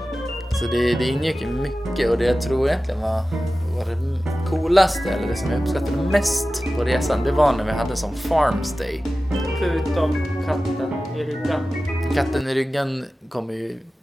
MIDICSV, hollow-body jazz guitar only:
0, 0, Header, 1, 2, 480
1, 0, Start_track
1, 0, Tempo, 399467
1, 797, Time_signature, 4, 2, 24, 8
1, 14908, End_track
2, 0, Start_track
2, 0, Title_t, "Hollow-body jazz guitar"
2, 0, Program_c, 0, 26
2, 1110, Note_on_c, 0, 51, 56
2, 1112, Note_on_c, 0, 57, 55
2, 1119, Note_on_c, 0, 61, 61
2, 1123, Note_on_c, 0, 66, 61
2, 1260, Note_off_c, 0, 51, 0
2, 1261, Note_off_c, 0, 57, 0
2, 1265, Note_off_c, 0, 61, 0
2, 1267, Note_off_c, 0, 66, 0
2, 2223, Note_on_c, 0, 54, 41
2, 2234, Note_on_c, 0, 60, 41
2, 2243, Note_on_c, 0, 63, 43
2, 2694, Note_off_c, 0, 54, 0
2, 2698, Note_on_c, 0, 52, 43
2, 2702, Note_off_c, 0, 60, 0
2, 2703, Note_off_c, 0, 63, 0
2, 2707, Note_on_c, 0, 58, 52
2, 2717, Note_on_c, 0, 63, 50
2, 2992, Note_off_c, 0, 52, 0
2, 2997, Note_off_c, 0, 58, 0
2, 3002, Note_off_c, 0, 63, 0
2, 3986, Note_on_c, 0, 52, 59
2, 4001, Note_on_c, 0, 58, 58
2, 4008, Note_on_c, 0, 63, 67
2, 4140, Note_off_c, 0, 52, 0
2, 4147, Note_off_c, 0, 58, 0
2, 4151, Note_off_c, 0, 63, 0
2, 5115, Note_on_c, 0, 52, 55
2, 5120, Note_on_c, 0, 59, 60
2, 5122, Note_on_c, 0, 62, 53
2, 5129, Note_on_c, 0, 67, 58
2, 5401, Note_off_c, 0, 52, 0
2, 5404, Note_off_c, 0, 59, 0
2, 5405, Note_off_c, 0, 62, 0
2, 5409, Note_off_c, 0, 67, 0
2, 6070, Note_on_c, 0, 55, 49
2, 6082, Note_on_c, 0, 59, 53
2, 6087, Note_on_c, 0, 61, 51
2, 6359, Note_off_c, 0, 55, 0
2, 6365, Note_off_c, 0, 59, 0
2, 6368, Note_off_c, 0, 61, 0
2, 6542, Note_on_c, 0, 50, 62
2, 6546, Note_on_c, 0, 54, 63
2, 6553, Note_on_c, 0, 59, 54
2, 6557, Note_on_c, 0, 64, 63
2, 6835, Note_off_c, 0, 50, 0
2, 6837, Note_off_c, 0, 54, 0
2, 6841, Note_off_c, 0, 59, 0
2, 6842, Note_off_c, 0, 64, 0
2, 8304, Note_on_c, 0, 53, 68
2, 8307, Note_on_c, 0, 60, 72
2, 8310, Note_on_c, 0, 63, 68
2, 8314, Note_on_c, 0, 69, 76
2, 8459, Note_off_c, 0, 53, 0
2, 8460, Note_off_c, 0, 60, 0
2, 8462, Note_off_c, 0, 63, 0
2, 8464, Note_off_c, 0, 69, 0
2, 9267, Note_on_c, 0, 53, 58
2, 9279, Note_on_c, 0, 60, 63
2, 9283, Note_on_c, 0, 63, 56
2, 9290, Note_on_c, 0, 69, 61
2, 9420, Note_off_c, 0, 53, 0
2, 9426, Note_off_c, 0, 60, 0
2, 9428, Note_off_c, 0, 63, 0
2, 9431, Note_off_c, 0, 69, 0
2, 10225, Note_on_c, 0, 55, 69
2, 10226, Note_on_c, 0, 60, 75
2, 10235, Note_on_c, 0, 62, 78
2, 10379, Note_off_c, 0, 55, 0
2, 10379, Note_off_c, 0, 60, 0
2, 10384, Note_off_c, 0, 62, 0
2, 11183, Note_on_c, 0, 55, 67
2, 11188, Note_on_c, 0, 60, 62
2, 11203, Note_on_c, 0, 62, 74
2, 11337, Note_off_c, 0, 55, 0
2, 11340, Note_off_c, 0, 60, 0
2, 11348, Note_off_c, 0, 62, 0
2, 13110, Note_on_c, 0, 57, 63
2, 13117, Note_on_c, 0, 63, 67
2, 13124, Note_on_c, 0, 68, 68
2, 13260, Note_off_c, 0, 57, 0
2, 13264, Note_off_c, 0, 63, 0
2, 13267, Note_off_c, 0, 68, 0
2, 14908, End_track
0, 0, End_of_file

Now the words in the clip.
Så det, det ingick ju mycket och det jag tror egentligen var, var det coolaste, eller det som jag uppskattade mest på resan, det var när vi hade som farmstay. Förutom katten i ryggan då. Katten i ryggen kommer ju